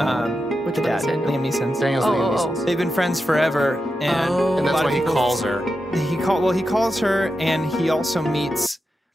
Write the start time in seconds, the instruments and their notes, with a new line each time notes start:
Already playing: grand piano C#2 C#3 A#3 C#4
0.00 hollow-body jazz guitar D#4, grand piano F4 G#4
0.24 grand piano A#3 C#4 F4 A#4, hollow-body jazz guitar F4
0.50 grand piano A#3 C#4 F4 G#4, hollow-body jazz guitar G#4
0.76 grand piano A#3 C#4 F4 A#4, hollow-body jazz guitar G#4
1.01 grand piano A#3 C#4 F4 G#4, hollow-body jazz guitar A#4
1.27 grand piano A#3 C#4 F4 G#4
1.53 grand piano A#3 C#4 F4 A#4, hollow-body jazz guitar G#4
1.78 grand piano A#3 C#4 F4 G#4, hollow-body jazz guitar F4
2.05 grand piano C#2 C#3 A#3 C#4 F4 A#4, hollow-body jazz guitar F4
2.30 grand piano A#3 C#4 F4 G#4
2.56 grand piano A#3 C#4 F4 G#4
2.82 grand piano A#3 C#4 F4 G#4
3.08 grand piano A#3 C#4 F4 A#4
3.33 grand piano A#3 C#4 F4 G#4
3.59 grand piano A#3 C#4 F4 G#4
3.85 grand piano A#3 C#4 F4 G#4
4.11 grand piano F#1 F#2 A#3 C#4 F#4 A#4, hollow-body jazz guitar F#4
4.37 grand piano A#3 C#4 F#4 A#4, hollow-body jazz guitar G#4
4.63 grand piano A#3 C#4 F#4 A#4, hollow-body jazz guitar A#4
4.88 grand piano A#3 C#4 F#4 A#4, hollow-body jazz guitar A#4
5.14 grand piano A#3 C#4 F#4 C#5, hollow-body jazz guitar C5
5.40 grand piano A#3 C#4 F#4 G#4
5.66 grand piano A#3 C#4 F#4 A#4, hollow-body jazz guitar A#4
5.91 grand piano A#3 C#4 F#4 C#5, hollow-body jazz guitar F#4
6.18 grand piano F#1 F#2 A#3 C#4 F#4 G#4, hollow-body jazz guitar F#4
6.44 grand piano A#3 C#4 F#4 C#5
6.69 grand piano A#3 C#4 F#4 A#4
6.95 grand piano A#3 C#4 F#4 A#4
7.21 grand piano A#3 C#4 F#4 A#4
7.47 grand piano A#3 C#4 F#4 A#4
7.72 grand piano A#3 C#4 F#4 A#4
7.99 grand piano A#3 C#4 F#4 A#4
8.24 grand piano C#2 C#3 A#3 C#4 F4 G#4, hollow-body jazz guitar F4
8.50 grand piano A#3 C#4 F4 G#4, hollow-body jazz guitar F#4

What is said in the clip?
Um, Which the dad, is Daniel? Liam Neeson's. Daniel's Oh, Liam oh, oh. They've been friends forever, and Oh. and that's why he calls her. He call well he calls her and he also meets